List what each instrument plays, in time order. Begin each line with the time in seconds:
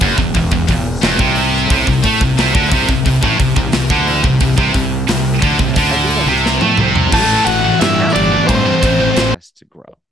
0.01 fingered electric bass F#1, distorted electric guitar F#2, kick, open hi-hat
0.18 fingered electric bass E1, distorted electric guitar E2, kick
0.34 fingered electric bass E1, distorted electric guitar E2, kick, open hi-hat
0.51 fingered electric bass E1, distorted electric guitar E2, kick
0.67 fingered electric bass E1, distorted electric guitar E2, kick, open hi-hat
1.02 fingered electric bass E1, distorted electric guitar E2, snare, open hi-hat
1.18 fingered electric bass C2, distorted electric guitar C3, kick
1.35 open hi-hat
1.70 fingered electric bass C2, distorted electric guitar C3, kick, open hi-hat
1.87 fingered electric bass C2, distorted electric guitar C3, kick
2.03 fingered electric bass A2, distorted electric guitar A3, kick, open hi-hat
2.21 fingered electric bass C2, distorted electric guitar C3, kick
2.38 fingered electric bass C2, distorted electric guitar C3, snare, open hi-hat
2.55 fingered electric bass D2, distorted electric guitar D3, kick
2.71 fingered electric bass C2, distorted electric guitar C3, kick, open hi-hat
2.89 fingered electric bass C2, distorted electric guitar C3, kick
3.05 fingered electric bass C2, distorted electric guitar C3, kick, open hi-hat
3.23 fingered electric bass A1, distorted electric guitar A2, kick
3.39 fingered electric bass C2, distorted electric guitar C3, kick, open hi-hat
3.56 fingered electric bass C2, distorted electric guitar C3, kick
3.72 fingered electric bass C2, distorted electric guitar C3, snare, open hi-hat
3.90 fingered electric bass D2, distorted electric guitar D3, kick
4.08 open hi-hat
4.24 fingered electric bass C2, distorted electric guitar C3, kick
4.40 fingered electric bass C2, distorted electric guitar C3, kick, open hi-hat
4.58 fingered electric bass C2, distorted electric guitar C3, kick
4.74 fingered electric bass C2, distorted electric guitar C3, kick, open hi-hat
5.08 fingered electric bass C2, distorted electric guitar C3, snare, open hi-hat
5.41 fingered electric bass D2, distorted electric guitar D3, kick, open hi-hat
5.59 fingered electric bass C2, distorted electric guitar C3, kick
5.76 fingered electric bass D2, distorted electric guitar D3, kick, open hi-hat
6.10 open hi-hat
6.26 fingered electric bass C2, distorted electric guitar C3
6.46 snare
6.61 fingered electric bass A2, distorted electric guitar A3, high tom
6.77 fingered electric bass C2, distorted electric guitar C3, mid tom
6.96 floor tom
7.12 fingered electric bass A1, distorted electric guitar A2 E3 A3, lead electric guitar A4 A5, kick, crash
7.45 fingered electric bass A1, distorted electric guitar A2 E3, lead electric guitar F#4 F#5, ride
7.64 distorted electric guitar A2 E3
7.79 fingered electric bass G2, distorted electric guitar A2 E3, lead electric guitar E4 E5, snare, ride
8.13 fingered electric bass G1, distorted electric guitar A2 E3, lead electric guitar D4 D5, ride
8.32 distorted electric guitar A2 E3
8.46 fingered electric bass G2, distorted electric guitar A2 E3, lead electric guitar C4 C5, kick, ride
8.66 distorted electric guitar A2 E3
8.81 fingered electric bass A1, distorted electric guitar A2 E3 A3, kick, ride
9.00 distorted electric guitar A2 E3
9.16 fingered electric bass A1, distorted electric guitar A2 E3 A3, snare, ride